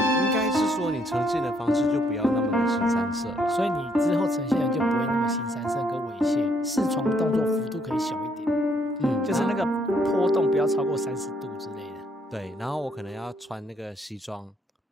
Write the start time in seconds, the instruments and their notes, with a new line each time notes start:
Already playing: upright piano C4, violin section A5
0.55 upright piano D#4
1.12 upright piano F4
1.68 upright piano D4
2.24 upright piano C4
2.53 upright piano A#3
2.81 upright piano A#3
3.38 upright piano F4
3.95 upright piano D4
4.51 upright piano C4
4.80 upright piano A#3
5.08 upright piano A#3
5.64 upright piano F4
6.21 upright piano D4
6.77 upright piano C4
7.05 upright piano A3
7.33 upright piano A3
7.91 upright piano D#4
8.47 upright piano D4
9.04 upright piano C4
9.32 upright piano A#3
9.60 upright piano A#3
9.88 upright piano G3 A#3
9.96 upright piano D4
10.01 upright piano G4